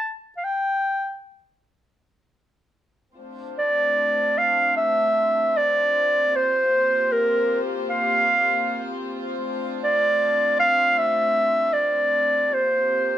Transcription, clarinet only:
0, 0, Header, 1, 2, 480
1, 0, Start_track
1, 0, Key_signature, -1, "minor"
1, 0, Tempo, 500000
1, 12650, End_track
2, 0, Start_track
2, 0, Title_t, "Clarinet"
2, 0, Program_c, 0, 71
2, 0, Note_on_c, 0, 81, 90
2, 157, Note_off_c, 0, 81, 0
2, 355, Note_on_c, 0, 77, 59
2, 423, Note_on_c, 0, 79, 90
2, 438, Note_off_c, 0, 77, 0
2, 1163, Note_off_c, 0, 79, 0
2, 3442, Note_on_c, 0, 74, 98
2, 4205, Note_on_c, 0, 77, 98
2, 4220, Note_off_c, 0, 74, 0
2, 4565, Note_off_c, 0, 77, 0
2, 4578, Note_on_c, 0, 76, 104
2, 5348, Note_on_c, 0, 74, 97
2, 5362, Note_off_c, 0, 76, 0
2, 6105, Note_on_c, 0, 72, 94
2, 6119, Note_off_c, 0, 74, 0
2, 6837, Note_on_c, 0, 70, 85
2, 6851, Note_off_c, 0, 72, 0
2, 7305, Note_off_c, 0, 70, 0
2, 7580, Note_on_c, 0, 77, 92
2, 8638, Note_off_c, 0, 77, 0
2, 9448, Note_on_c, 0, 74, 104
2, 10129, Note_off_c, 0, 74, 0
2, 10173, Note_on_c, 0, 77, 115
2, 10542, Note_on_c, 0, 76, 111
2, 10557, Note_off_c, 0, 77, 0
2, 11262, Note_on_c, 0, 74, 102
2, 11276, Note_off_c, 0, 76, 0
2, 12038, Note_on_c, 0, 72, 93
2, 12053, Note_off_c, 0, 74, 0
2, 12650, Note_off_c, 0, 72, 0
2, 12650, End_track
0, 0, End_of_file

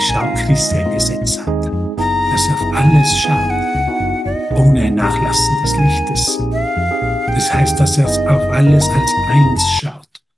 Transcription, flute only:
0, 0, Header, 1, 2, 480
1, 0, Start_track
1, 0, Tempo, 504202
1, 447, Time_signature, 6, 3, 24, 8
1, 9323, End_track
2, 0, Start_track
2, 0, Title_t, "Flute"
2, 0, Program_c, 0, 73
2, 0, Note_on_c, 0, 82, 95
2, 88, Note_on_c, 0, 80, 84
2, 102, Note_off_c, 0, 82, 0
2, 197, Note_on_c, 0, 77, 86
2, 211, Note_off_c, 0, 80, 0
2, 460, Note_on_c, 0, 75, 82
2, 474, Note_off_c, 0, 77, 0
2, 1175, Note_off_c, 0, 75, 0
2, 1895, Note_on_c, 0, 82, 117
2, 2575, Note_off_c, 0, 82, 0
2, 2614, Note_on_c, 0, 80, 101
2, 3333, Note_on_c, 0, 78, 98
2, 3347, Note_off_c, 0, 80, 0
2, 4043, Note_off_c, 0, 78, 0
2, 4049, Note_on_c, 0, 75, 78
2, 4552, Note_off_c, 0, 75, 0
2, 4770, Note_on_c, 0, 82, 97
2, 5504, Note_on_c, 0, 80, 80
2, 5519, Note_off_c, 0, 82, 0
2, 5961, Note_off_c, 0, 80, 0
2, 6214, Note_on_c, 0, 77, 88
2, 6931, Note_on_c, 0, 79, 84
2, 6946, Note_off_c, 0, 77, 0
2, 7470, Note_off_c, 0, 79, 0
2, 7658, Note_on_c, 0, 75, 95
2, 8390, Note_on_c, 0, 82, 98
2, 8404, Note_off_c, 0, 75, 0
2, 9099, Note_off_c, 0, 82, 0
2, 9105, Note_on_c, 0, 81, 102
2, 9323, Note_off_c, 0, 81, 0
2, 9323, End_track
0, 0, End_of_file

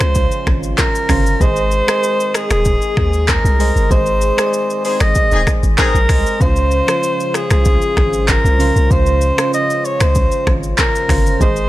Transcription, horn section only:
0, 0, Header, 1, 2, 480
1, 0, Start_track
1, 0, Tempo, 625000
1, 1081, Time_signature, 4, 2, 24, 8
1, 8970, End_track
2, 0, Start_track
2, 0, Title_t, "Horn section"
2, 0, Program_c, 0, 61
2, 3722, Note_on_c, 0, 68, 93
2, 3723, Note_on_c, 0, 60, 81
2, 3723, Note_on_c, 0, 63, 82
2, 3828, Note_off_c, 0, 60, 0
2, 3828, Note_off_c, 0, 63, 0
2, 3828, Note_off_c, 0, 68, 0
2, 4088, Note_on_c, 0, 60, 92
2, 4088, Note_on_c, 0, 63, 94
2, 4088, Note_on_c, 0, 68, 107
2, 4161, Note_off_c, 0, 60, 0
2, 4161, Note_off_c, 0, 63, 0
2, 4161, Note_off_c, 0, 68, 0
2, 4442, Note_on_c, 0, 60, 95
2, 4442, Note_on_c, 0, 63, 95
2, 4442, Note_on_c, 0, 68, 108
2, 4595, Note_off_c, 0, 60, 0
2, 4595, Note_off_c, 0, 63, 0
2, 4595, Note_off_c, 0, 68, 0
2, 8970, End_track
0, 0, End_of_file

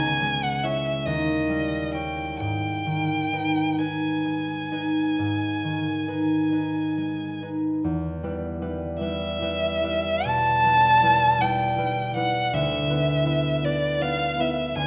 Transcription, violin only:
0, 0, Header, 1, 2, 480
1, 0, Start_track
1, 0, Key_signature, 5, "minor"
1, 0, Tempo, 846262
1, 846, Tempo, 924499
1, 1317, Time_signature, 12, 3, 24, 8
1, 2766, Tempo, 886263
1, 4205, Key_signature, 1, "minor"
1, 4206, Tempo, 798935
1, 6126, Tempo, 745342
1, 8585, End_track
2, 0, Start_track
2, 0, Title_t, "Violin"
2, 0, Program_c, 0, 40
2, 0, Note_on_c, 0, 80, 76
2, 245, Note_on_c, 0, 78, 58
2, 253, Note_off_c, 0, 80, 0
2, 361, Note_on_c, 0, 76, 62
2, 369, Note_off_c, 0, 78, 0
2, 601, Note_on_c, 0, 75, 60
2, 610, Note_off_c, 0, 76, 0
2, 1075, Note_off_c, 0, 75, 0
2, 1078, Note_on_c, 0, 79, 49
2, 1312, Note_off_c, 0, 79, 0
2, 1320, Note_on_c, 0, 79, 57
2, 2040, Note_on_c, 0, 80, 42
2, 2047, Note_off_c, 0, 79, 0
2, 3979, Note_off_c, 0, 80, 0
2, 4900, Note_on_c, 0, 76, 68
2, 5656, Note_on_c, 0, 81, 87
2, 5665, Note_off_c, 0, 76, 0
2, 6362, Note_on_c, 0, 79, 67
2, 6371, Note_off_c, 0, 81, 0
2, 6842, Note_off_c, 0, 79, 0
2, 6845, Note_on_c, 0, 78, 67
2, 7087, Note_on_c, 0, 76, 70
2, 7096, Note_off_c, 0, 78, 0
2, 7803, Note_on_c, 0, 74, 69
2, 7813, Note_off_c, 0, 76, 0
2, 8043, Note_on_c, 0, 77, 79
2, 8053, Note_off_c, 0, 74, 0
2, 8287, Note_on_c, 0, 76, 63
2, 8297, Note_off_c, 0, 77, 0
2, 8524, Note_off_c, 0, 76, 0
2, 8528, Note_on_c, 0, 80, 91
2, 8585, Note_off_c, 0, 80, 0
2, 8585, End_track
0, 0, End_of_file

